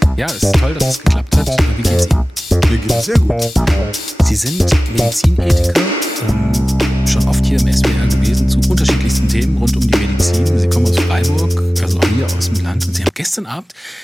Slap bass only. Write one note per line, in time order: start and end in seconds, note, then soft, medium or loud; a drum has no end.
0.02 0.11 C2 loud
0.42 0.50 G2 medium
0.80 0.89 C3 medium
1.07 1.15 A#1 medium
1.33 1.41 C2 medium
1.47 1.54 C3 medium
1.85 2.02 F2 loud
2.11 2.20 A#1 loud
2.51 2.59 F2 medium
2.89 2.98 A#2 medium
3.15 muted slap bass stroke soft
3.29 3.45 A#2 loud
3.55 3.63 A#1 medium
3.68 3.81 G2 loud
3.81 3.89 G#2 medium
4.20 4.28 A#1 loud
4.60 4.67 F2 medium
4.98 5.07 A#2 medium
5.38 5.69 F2 medium
6.28 10.17 C2 medium
10.19 13.09 F2 medium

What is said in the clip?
Ja, es ist toll, dass es geklappt hat. Äh, Wie geht's Ihnen? Mir geht es sehr gut. Sie sind Medizinethiker, ähm, schon oft hier im SWR gewesen zu unterschiedlichsten Themen rund um die Medizin. Sie kommen aus Freiburg, also hier aus dem Land, und Sie haben gestern Abend